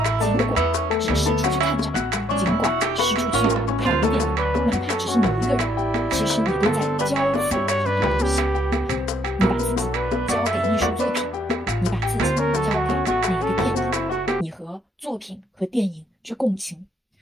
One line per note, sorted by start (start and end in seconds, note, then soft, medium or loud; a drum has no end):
0.00 0.51 A1 loud
0.00 0.15 E4 medium
0.00 0.15 E5 medium
0.00 0.15 E6 medium
0.04 0.23 E4 loud
0.04 high bongo medium
0.04 high conga soft
0.04 high timbale medium
0.04 maracas medium
0.20 0.49 A3 medium
0.20 0.40 D4 loud
0.20 0.50 A4 medium
0.20 0.50 A5 medium
0.20 high bongo soft
0.20 high conga soft
0.20 maracas soft
0.39 0.56 C#4 medium
0.39 high bongo medium
0.39 high conga loud
0.39 high timbale medium
0.39 maracas soft
0.56 1.05 E2 loud
0.56 0.75 B3 loud
0.56 0.85 E4 medium
0.56 0.85 E5 medium
0.56 0.85 E6 medium
0.56 high bongo soft
0.56 high conga soft
0.56 high timbale medium
0.56 maracas medium
0.74 0.91 C#4 loud
0.74 high bongo medium
0.74 high conga soft
0.74 maracas medium
0.90 1.08 E3 soft
0.90 1.19 A3 medium
0.90 1.19 A4 medium
0.90 1.19 A5 medium
0.90 high bongo soft
0.90 high conga soft
0.90 high timbale medium
0.90 maracas soft
1.08 1.89 D2 medium
1.08 1.25 G3 medium
1.08 high bongo soft
1.08 low bongo medium
1.08 high conga medium
1.08 high timbale medium
1.08 maracas soft
1.25 1.39 A3 medium
1.25 1.45 B3 medium
1.25 1.40 A4 medium
1.25 1.40 A5 medium
1.25 high conga medium
1.25 maracas medium
1.43 1.57 F#3 medium
1.43 1.60 C#4 medium
1.43 1.57 F#4 medium
1.43 1.58 F#5 medium
1.43 high bongo medium
1.43 high conga soft
1.43 high timbale medium
1.43 maracas medium
1.60 1.88 C#4 medium
1.60 1.71 E4 loud
1.60 1.89 C#5 medium
1.60 1.89 C#6 medium
1.60 high bongo soft
1.60 high conga soft
1.60 high timbale loud
1.60 maracas soft
1.79 high bongo medium
1.79 high conga medium
1.79 maracas soft
1.94 2.43 A1 medium
1.94 2.23 F#4 medium
1.94 2.23 F#5 medium
1.94 2.23 F#6 medium
1.94 high bongo soft
1.94 high conga loud
1.94 high timbale medium
1.94 maracas medium
2.12 high bongo medium
2.12 high conga soft
2.12 low conga medium
2.12 high timbale medium
2.12 maracas medium
2.29 2.58 C#4 medium
2.29 2.50 D4 loud
2.29 2.58 C#5 medium
2.29 2.58 C#6 medium
2.29 high bongo soft
2.29 high conga soft
2.29 low conga medium
2.29 maracas soft
2.46 3.27 E1 medium
2.46 2.66 E4 medium
2.46 high bongo soft
2.46 low bongo medium
2.46 high conga medium
2.46 high timbale medium
2.46 maracas soft
2.63 2.92 E4 medium
2.63 2.84 F#4 loud
2.63 2.92 E5 medium
2.63 2.92 E6 medium
2.63 high conga soft
2.63 high timbale medium
2.63 maracas medium
2.81 2.98 G4 loud
2.81 high bongo loud
2.81 high conga soft
2.81 high timbale loud
2.81 maracas medium
2.98 3.27 B3 medium
2.98 3.18 F#4 loud
2.98 3.27 B4 medium
2.98 3.27 B5 medium
2.98 high bongo medium
2.98 high conga soft
2.98 maracas soft
3.16 3.34 E4 medium
3.16 high conga loud
3.16 high timbale medium
3.16 maracas soft
3.33 3.82 A1 medium
3.33 3.66 C#4 medium
3.33 3.62 F4 medium
3.33 3.62 F5 medium
3.33 3.62 F6 medium
3.33 high bongo medium
3.33 high conga soft
3.33 high timbale medium
3.33 maracas medium
3.44 high timbale medium
3.50 low bongo medium
3.50 high conga soft
3.50 maracas medium
3.56 low timbale medium
3.67 3.96 C#4 medium
3.67 3.96 C#5 medium
3.67 3.97 C#6 medium
3.67 low bongo medium
3.67 high conga soft
3.67 maracas soft
3.79 low timbale medium
3.85 4.67 D2 medium
3.85 4.05 F4 medium
3.85 4.06 C5 medium
3.85 high conga medium
3.85 maracas soft
3.91 low timbale medium
4.03 4.17 A3 medium
4.03 4.37 C#4 medium
4.03 4.17 A4 medium
4.03 4.37 A4 loud
4.03 4.17 A5 medium
4.03 low bongo medium
4.03 high conga medium
4.03 low timbale medium
4.03 maracas medium
4.14 low timbale medium
4.20 4.49 F#3 medium
4.20 4.50 F#4 medium
4.20 high bongo medium
4.20 high conga soft
4.20 maracas medium
4.37 4.70 D4 medium
4.37 4.70 B4 loud
4.37 high bongo soft
4.37 high conga soft
4.37 high timbale medium
4.37 maracas soft
4.54 4.69 C#4 medium
4.54 4.69 C#5 medium
4.54 high bongo medium
4.54 high conga medium
4.54 low timbale medium
4.54 maracas soft
4.72 5.21 F#2 medium
4.72 5.01 F#4 medium
4.72 5.01 F#5 medium
4.72 high conga medium
4.72 high timbale medium
4.72 maracas medium
4.89 5.10 C#4 medium
4.89 5.10 A4 medium
4.89 high bongo medium
4.89 high conga soft
4.89 high timbale medium
4.89 maracas medium
5.06 5.61 A3 medium
5.06 5.22 C#4 medium
5.06 5.61 F#4 medium
5.06 5.22 C#5 medium
5.06 high bongo soft
5.06 high conga soft
5.06 maracas soft
5.23 6.06 A1 medium
5.23 5.39 F#4 medium
5.23 5.39 F#5 medium
5.23 high bongo medium
5.23 low bongo medium
5.23 high conga soft
5.23 high timbale medium
5.23 low timbale medium
5.23 maracas soft
5.41 5.71 E4 medium
5.41 5.71 E5 medium
5.41 high bongo soft
5.41 high conga medium
5.41 maracas medium
5.59 6.49 G3 medium
5.59 6.49 E4 medium
5.59 high bongo medium
5.59 high conga soft
5.59 high timbale medium
5.59 maracas medium
5.77 6.05 G4 medium
5.77 6.05 G5 medium
5.77 high bongo soft
5.77 high conga soft
5.77 maracas soft
5.94 high bongo medium
5.94 high conga medium
5.94 high timbale medium
5.94 low timbale medium
5.94 maracas soft
6.11 6.60 D2 medium
6.11 6.40 C4 medium
6.11 6.40 C5 medium
6.11 high conga soft
6.11 high timbale medium
6.11 maracas medium
6.29 high bongo medium
6.29 high conga soft
6.29 maracas medium
6.46 6.67 B3 medium
6.46 6.75 F#4 medium
6.46 6.67 G4 medium
6.46 6.75 F#5 medium
6.46 high conga soft
6.46 high timbale medium
6.46 maracas soft
6.63 7.45 G1 medium
6.63 6.98 C4 medium
6.63 6.99 A4 medium
6.63 high bongo medium
6.63 low bongo medium
6.63 high conga medium
6.63 high timbale medium
6.63 low timbale medium
6.63 maracas soft
6.80 6.95 D4 medium
6.80 6.95 D5 medium
6.80 high bongo soft
6.80 high conga medium
6.80 maracas medium
6.99 7.28 G3 medium
6.99 7.06 D4 medium
6.99 7.28 G4 medium
6.99 7.08 B4 medium
6.99 high bongo medium
6.99 high conga soft
6.99 maracas medium
7.16 7.36 E4 medium
7.16 7.37 C#5 loud
7.16 high bongo soft
7.16 high conga soft
7.16 high timbale medium
7.16 maracas soft
7.33 7.47 D4 medium
7.33 7.51 F#4 medium
7.33 7.48 D5 medium
7.33 7.52 D5 loud
7.33 high bongo medium
7.33 high conga medium
7.33 low timbale medium
7.33 maracas soft
7.51 7.99 G2 medium
7.51 7.68 E4 medium
7.51 7.80 G4 medium
7.51 7.68 C#5 medium
7.51 7.80 G5 medium
7.51 high conga medium
7.51 high timbale medium
7.51 maracas medium
7.68 7.87 F#4 medium
7.68 7.87 C#5 loud
7.68 high bongo medium
7.68 high conga soft
7.68 high timbale medium
7.68 maracas medium
7.85 8.22 D4 medium
7.85 8.00 D4 medium
7.85 8.24 B4 loud
7.85 8.00 D5 medium
7.85 high bongo soft
7.85 high conga soft
7.85 maracas soft
8.02 8.84 C#2 medium
8.02 8.17 G4 medium
8.02 8.17 G5 medium
8.02 high bongo medium
8.02 low bongo medium
8.02 high conga soft
8.02 high timbale medium
8.02 low timbale medium
8.02 maracas soft
8.19 8.98 B3 medium
8.19 8.49 C#4 medium
8.19 8.98 G4 loud
8.19 8.49 C#5 medium
8.19 high bongo soft
8.19 high conga medium
8.19 maracas medium
8.36 high bongo medium
8.36 high conga soft
8.36 high timbale medium
8.36 maracas medium
8.55 8.83 G4 medium
8.55 8.83 G5 medium
8.55 high bongo soft
8.55 high conga soft
8.55 maracas soft
8.72 high bongo medium
8.72 high conga loud
8.72 high timbale medium
8.72 low timbale medium
8.72 maracas soft
8.89 9.38 C2 medium
8.89 9.18 C4 medium
8.89 9.18 C5 medium
8.89 high timbale medium
8.89 maracas medium
9.07 high bongo medium
9.07 high conga soft
9.07 maracas medium
9.24 9.53 G4 medium
9.24 9.53 G5 medium
9.24 high conga soft
9.24 high timbale medium
9.24 maracas soft
9.41 10.23 B1 loud
9.41 9.74 E4 medium
9.41 9.75 A#4 medium
9.41 high bongo medium
9.41 low bongo medium
9.41 high conga medium
9.41 high timbale medium
9.41 low timbale medium
9.41 maracas soft
9.59 9.74 B3 medium
9.59 9.74 B4 medium
9.59 high bongo soft
9.59 high conga medium
9.59 maracas medium
9.76 10.05 F#3 medium
9.76 9.94 C#4 medium
9.76 10.05 F#4 medium
9.76 9.97 A4 medium
9.76 high bongo medium
9.76 high conga soft
9.76 maracas medium
9.93 10.28 D4 medium
9.93 10.29 B4 loud
9.93 high bongo soft
9.93 high conga soft
9.93 high timbale medium
9.93 maracas soft
10.11 10.26 B3 medium
10.11 10.26 B4 medium
10.11 high bongo medium
10.11 high conga medium
10.11 low timbale medium
10.11 maracas soft
10.28 10.77 F#2 medium
10.28 10.57 F#4 medium
10.28 10.49 F#4 medium
10.28 10.48 D5 loud
10.28 10.57 F#5 medium
10.28 high conga medium
10.28 high timbale medium
10.28 maracas medium
10.46 10.81 A4 medium
10.46 10.81 E5 loud
10.46 high bongo medium
10.46 high conga soft
10.46 high timbale medium
10.46 maracas medium
10.63 10.78 B3 medium
10.63 10.78 B4 medium
10.63 high bongo soft
10.63 high conga soft
10.63 maracas soft
10.80 11.62 E2 medium
10.80 10.95 F#4 medium
10.80 10.89 F#4 medium
10.80 10.89 D5 medium
10.80 10.95 F#5 medium
10.80 high bongo medium
10.80 low bongo medium
10.80 high conga soft
10.80 high timbale medium
10.80 low timbale medium
10.80 maracas soft
10.98 11.27 D4 medium
10.98 11.31 D4 medium
10.98 11.31 B4 medium
10.98 11.27 D5 medium
10.98 high bongo soft
10.98 high conga medium
10.98 maracas medium
11.15 high bongo medium
11.15 high conga soft
11.15 high timbale medium
11.15 maracas medium
11.33 11.62 G4 medium
11.33 11.62 G5 medium
11.33 high bongo soft
11.33 high conga soft
11.33 maracas soft
11.50 high bongo medium
11.50 high conga loud
11.50 high timbale medium
11.50 low timbale medium
11.50 maracas soft
11.67 12.16 A1 medium
11.67 11.96 F4 medium
11.67 11.96 F5 medium
11.67 high conga soft
11.67 high timbale medium
11.67 maracas medium
11.85 high bongo medium
11.85 high conga soft
11.85 maracas medium
12.01 12.31 G4 medium
12.01 12.31 G5 medium
12.01 high conga soft
12.01 high timbale medium
12.01 maracas soft
12.19 13.00 D2 medium
12.19 12.41 F4 medium
12.19 12.41 C5 medium
12.19 high bongo medium
12.19 low bongo medium
12.19 high conga medium
12.19 high timbale medium
12.19 low timbale medium
12.19 maracas soft
12.36 12.51 C#4 medium
12.36 12.56 C#4 medium
12.36 12.58 A#4 loud
12.36 12.51 C#5 medium
12.36 high bongo soft
12.36 high conga medium
12.36 maracas medium
12.53 12.82 F#3 medium
12.53 12.75 C#4 medium
12.53 12.82 F#4 medium
12.53 12.75 A4 medium
12.53 high bongo medium
12.53 maracas medium
12.71 13.06 A3 medium
12.71 13.07 F#4 loud
12.71 high bongo soft
12.71 high conga soft
12.71 high timbale medium
12.71 maracas soft
12.89 13.04 C#4 medium
12.89 13.04 C#5 medium
12.89 high bongo medium
12.89 high conga loud
12.89 low timbale medium
12.89 maracas soft
13.05 13.55 A1 medium
13.05 13.43 A3 medium
13.05 13.35 F#4 medium
13.05 13.44 F#4 medium
13.05 13.35 F#5 medium
13.05 high conga loud
13.05 high timbale medium
13.05 maracas medium
13.23 high bongo medium
13.23 high conga soft
13.23 high timbale medium
13.23 maracas medium
13.41 13.55 C#4 medium
13.41 13.76 C#4 medium
13.41 13.76 A4 loud
13.41 13.55 C#5 medium
13.41 high bongo soft
13.41 high conga soft
13.41 maracas soft
13.57 14.39 F#1 loud
13.57 13.72 F#4 medium
13.57 13.72 F#5 medium
13.57 high bongo medium
13.57 low bongo medium
13.57 high conga soft
13.57 high timbale medium
13.57 low timbale medium
13.57 maracas soft
13.74 13.93 A3 medium
13.74 14.03 C4 medium
13.74 13.95 F#4 medium
13.74 14.04 C5 medium
13.74 high bongo soft
13.74 high conga medium
13.74 maracas medium
13.93 14.09 A3 medium
13.93 14.10 E4 medium
13.93 high bongo medium
13.93 high conga soft
13.93 high timbale medium
13.93 maracas medium
14.09 14.26 A3 medium
14.09 14.38 F#4 medium
14.09 14.27 F#4 medium
14.09 14.38 F#5 medium
14.09 high bongo soft
14.09 high conga soft
14.09 maracas soft
14.27 14.41 C4 medium
14.27 14.41 G4 medium
14.27 high bongo medium
14.27 high conga medium
14.27 high timbale medium
14.27 low timbale medium
14.27 maracas soft